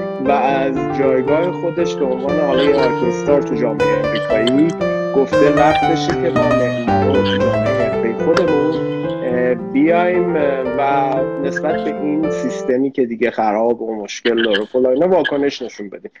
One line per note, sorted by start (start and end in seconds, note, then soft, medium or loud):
0.00 0.23 G3 medium
0.00 0.17 D5 medium
0.25 0.49 A3 medium
0.25 0.68 C5 medium
0.50 0.74 E3 medium
0.75 0.99 D3 medium
0.75 0.88 F4 medium
0.90 1.01 G4 medium
1.02 1.25 C3 medium
1.02 1.23 A4 medium
1.26 1.62 D3 medium
1.26 1.77 A#4 medium
1.78 2.01 F3 medium
1.78 2.21 A4 medium
2.02 2.26 G3 medium
2.27 2.51 F3 medium
2.27 2.53 D5 loud
2.52 2.76 E3 medium
2.52 2.65 C5 medium
2.67 2.78 A4 loud
2.77 3.01 D3 medium
2.77 3.28 A#4 loud
3.02 3.26 F3 medium
3.26 3.51 E3 medium
3.26 3.70 A4 medium
3.52 3.76 D3 medium
3.78 4.15 D3 medium
3.78 3.91 B4 loud
3.92 4.04 C5 medium
4.04 4.29 D5 loud
4.29 4.53 C3 medium
4.29 4.73 E5 loud
4.53 4.78 G3 medium
4.80 5.17 F3 medium
4.80 5.24 D5 loud
5.32 5.69 D#3 medium
5.32 5.45 C5 loud
5.46 5.58 D5 loud
5.57 5.70 D#5 loud
5.70 5.83 G5 loud
5.82 6.07 D3 medium
5.82 6.27 F#5 loud
6.09 6.34 C3 medium
6.35 6.72 B2 medium
6.35 6.42 D#5 loud
6.42 6.49 D5 loud
6.51 6.82 D#5 loud
6.87 7.11 G2 medium
6.87 7.00 G4 loud
7.02 7.14 A4 medium
7.13 7.38 G2 medium
7.13 7.36 B4 loud
7.39 7.64 A2 medium
7.39 7.53 C5 loud
7.53 7.66 E5 loud
7.65 7.90 C3 medium
7.65 7.79 D5 loud
7.80 7.92 E5 loud
7.92 8.18 G3 medium
7.92 8.20 A4 medium
8.18 8.45 F3 medium
8.18 8.33 B4 medium
8.34 8.48 C5 medium
8.46 8.74 C3 medium
8.46 9.04 B4 loud
8.75 9.02 D3 medium
9.03 9.29 E3 medium
9.03 9.59 C5 medium
9.31 9.57 F3 medium
9.59 9.85 G3 medium
9.87 10.13 A3 medium
10.13 10.51 F3 medium
10.13 10.27 F4 medium
10.13 10.27 A4 medium
10.28 10.40 G4 soft
10.28 10.40 A#4 medium
10.39 10.64 A4 medium
10.39 10.62 C5 medium
10.64 10.90 C3 soft
10.64 11.14 A#4 medium
10.64 11.10 D5 medium
10.90 11.16 D3 medium
11.16 11.41 E3 soft
11.16 11.66 A4 medium
11.16 11.69 C5 medium
11.43 11.68 F3 soft
11.69 11.94 A3 medium
11.69 12.19 C5 medium
11.69 12.14 F5 medium
11.96 12.21 G3 soft
12.22 12.46 F3 soft
12.22 12.71 A4 medium
12.22 12.67 D5 medium
12.48 12.71 G3 soft